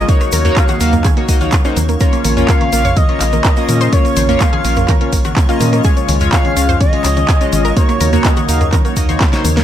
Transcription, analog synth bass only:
0.33 D#2
0.81 D#2
1.29 C#2
1.77 D#2
2.25 A#1
2.73 A#1
3.21 A#1
3.69 A#2
4.17 A#1
4.65 A#1
5.13 A#1
5.61 A#2
6.09 C#2
6.57 C#2
7.05 C#2
7.53 G#1
8.01 D#2
8.49 D#2
8.97 D#2
9.45 D#2

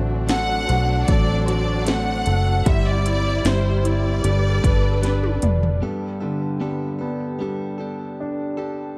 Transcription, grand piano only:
Already playing: A3 F#4
0.31 A4
0.71 F#4
1.10 A4
1.48 F#4
1.88 A3
2.27 A4
2.66 G3
3.06 E4
3.46 G3
3.85 E4
4.25 G3
4.64 D4
5.02 B4
5.43 D4
5.83 G2
6.22 D3
6.61 G3
7.01 B3
7.41 G3
8.20 D4

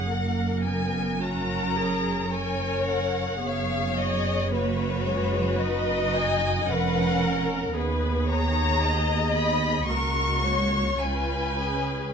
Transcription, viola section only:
Already playing: G#4
0.10 A#3 A#4
0.66 B3
1.21 C#4 F#4
1.76 G#4
2.30 C#4 A#4
3.42 B3 G#4
4.53 A#3 F#4
5.05 G#3
5.57 D#4
6.67 C#4 A#4
7.75 B3 G#4
9.88 A#3 F#4
10.98 C#4 F4
11.60 G#4

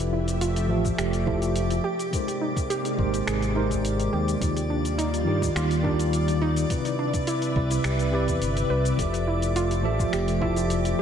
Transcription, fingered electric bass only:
Already playing: F1
0.70 A1
0.99 F1
2.99 G#1
3.27 G#1
4.13 D#2
4.41 D#2
5.27 G2
5.56 D#2
7.56 C2
7.84 C2
8.28 E2
8.41 G1
8.70 C2
8.99 F1
9.84 A1
10.13 F1

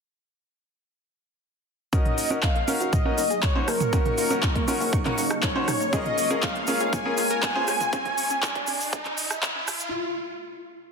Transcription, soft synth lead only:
1.93 D#5
2.43 F5
2.93 D#5
3.43 C#5
3.68 A#4
5.43 C#5
5.93 D#5
6.43 F5
6.93 G#5

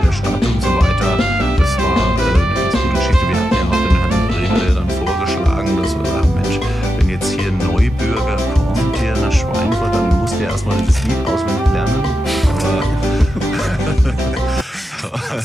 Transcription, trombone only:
5.06 G4
5.37 F4
5.46 E4
6.24 B3
8.18 C4
8.49 D4
8.79 E4
8.96 C4
9.18 D4
9.36 C4
9.66 E4
9.74 F4
11.28 E4
11.57 G4
11.96 G4
12.26 E4
12.44 D4
14.39 C4

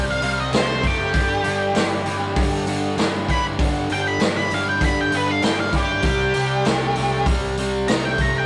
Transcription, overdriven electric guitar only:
Already playing: C3 G3
0.22 C3 G3
0.52 C3 A3
0.83 C3 A3
1.13 G2 D3
1.44 G2 D3
1.74 G2 E3
2.06 G2 E3
2.36 G2 D3
2.67 G2 D3
2.97 G2 E3
3.27 G2 E3
3.59 G2 D3
3.90 G2 D3
4.19 G2 E3
4.52 G2 E3
4.81 G2 D3
5.11 G2 D3
5.43 G2 E3
5.72 G2 E3
6.04 C3 G3
6.34 C3 G3
6.65 C3 A3
6.97 C3 A3
7.26 C3 G3
7.58 C3 G3
7.88 C3 A3
8.19 C3 A3

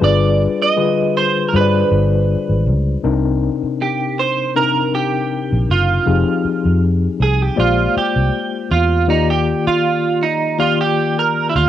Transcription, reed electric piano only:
0.01 G3 D4 F4 G#4 B4
0.77 D3 G3 F4 G#4 B4
1.53 G3 D4 F4 G#4 C5
1.61 D5
3.03 C3 C4 D4 D#4 A#4
4.56 C3 C4 D4 D#4 A#4
6.06 F3 C4 D#4 G4 G#4
7.56 G#3 A#3 F4 G4 C5 D5
9.07 D#3 A#3 F4 G4 D5
10.58 D#3 A#3 F4 G4 D5

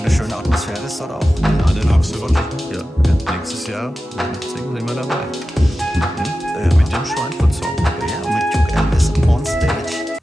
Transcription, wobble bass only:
0.07 C#2
0.45 F2
1.37 G#1
1.82 C#2
1.90 A1
2.28 C#2
2.97 C#2
3.05 A1
5.56 C#2
5.95 F2
6.63 F2
6.71 C#2
7.40 C#2
7.78 F2
8.69 G#1
9.15 C#2
9.23 A1
9.61 C#2

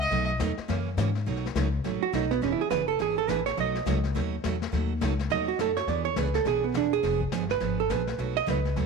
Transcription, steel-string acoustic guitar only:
0.11 B2 F#3 A3 D#4 F#4
0.40 B2 F#3 A3 D#4 F#4
0.68 C#3 E3 A#3 C#4 F#4
0.97 C#3 E3 A#3 C#4 F#4
1.26 B2 F#3 A3 D#4 F#4
1.56 B2 F#3 A3 D#4 F#4
1.84 B2 F#3 A3 D#4 F#4
2.13 B2 F#3 A3 D#4 F#4
2.41 E3 B3 D4 G#4
2.70 E3 B3 D4 G#4
2.99 E3 B3 D4 G#4
3.28 E3 B3 D4 G#4
3.57 B2 F#3 A3 D#4 F#4
3.86 B2 F#3 A3 D#4 F#4
4.14 B2 F#3 A3 D#4 F#4
4.44 B2 F#3 A3 D#4 F#4
4.72 B2 F#3 A3 D#4 F#4
5.01 B2 F#3 A3 D#4 F#4
5.30 B2 F#3 A3 D#4 F#4
5.59 B2 F#3 A3 D#4 F#4
5.88 E3 B3 D4 G#4
6.16 E3 B3 D4 G#4
6.45 E3 B3 D4 G#4
6.74 E3 B3 D4 G#4
7.03 F3 B3 D4 G#4
7.32 F3 B3 D4 G#4
7.60 F3 B3 D4 G#4
7.89 F3 B3 D4 G#4
8.18 B2 F#3 A3 D#4 F#4
8.46 B2 F#3 A3 D#4 F#4
8.76 B2 F#3 A3 D#4 F#4

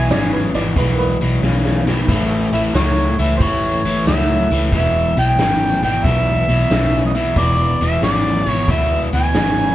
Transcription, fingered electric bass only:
0.11 G#1
0.55 G#1
0.76 B1
1.21 B1
1.42 B1
2.08 A1
2.52 A1
2.74 C#2
3.19 C#2
3.40 G1
3.84 G1
4.06 C#2
4.51 C#2
4.72 E1
5.16 B1
5.37 G#1
5.82 G#1
6.04 B1
6.48 B1
6.70 B1
7.36 E1
7.80 E1
8.02 G#1
8.47 G#1
8.68 D2
9.12 D2
9.34 G#1

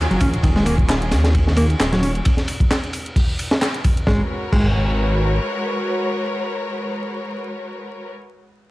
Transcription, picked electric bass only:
0.11 F#3
0.21 C#4
0.44 D#3
0.56 G#3
0.66 A#3
1.57 A#3
1.92 F#3
2.03 C#4
4.07 G#3
4.53 G#3

